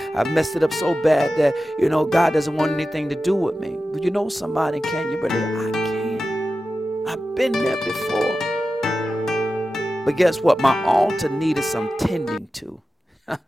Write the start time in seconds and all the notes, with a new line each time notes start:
Already playing: G3 G4
0.25 A4
0.71 A4 A#4
1.20 A4 A#4 D5
1.66 A4
2.12 G4
2.58 D4 G4
3.04 A#4
3.08 A4
3.53 G4
4.43 A4
4.84 A#4
5.29 A2 G#4 A4
5.47 A4
5.74 G4
6.20 G4 A4
6.64 A4
7.11 A4
7.16 G4
7.54 D5
7.60 D5
7.66 D5
7.73 D5
7.81 D5
7.89 D5
7.95 A4 D5
8.01 D5
8.09 D5
8.15 D5
8.21 D5
8.40 A#4
8.83 A2 A4
9.11 G4
9.28 G4
9.75 A4
9.79 G4
10.21 A4
10.59 A4
10.64 G3 G4
11.10 A4
11.56 G4 A4
12.04 A#4
12.27 D#4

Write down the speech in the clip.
I've messed it up so bad that, you know, God doesn't want anything to do with me. But you know somebody, can you really? I can. I've been there before. But guess what? My altar needed some tending to.